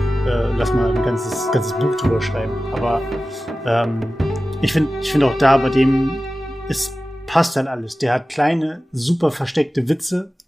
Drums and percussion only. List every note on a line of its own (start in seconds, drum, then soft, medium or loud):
0.60 tombak tek medium
0.60 frame drum medium
0.96 tombak tek medium
0.96 frame drum medium
1.32 tombak tek medium
1.32 frame drum medium
2.04 frame drum loud
2.04 tombak dum loud
2.42 tombak ka soft
2.76 tombak tek medium
2.76 frame drum medium
3.12 tombak tek medium
3.12 frame drum medium
3.48 tombak tek medium
3.48 frame drum medium
3.67 tombak ka medium
3.84 tombak tek medium
4.02 tombak ka medium
4.20 tombak dum medium
4.20 frame drum medium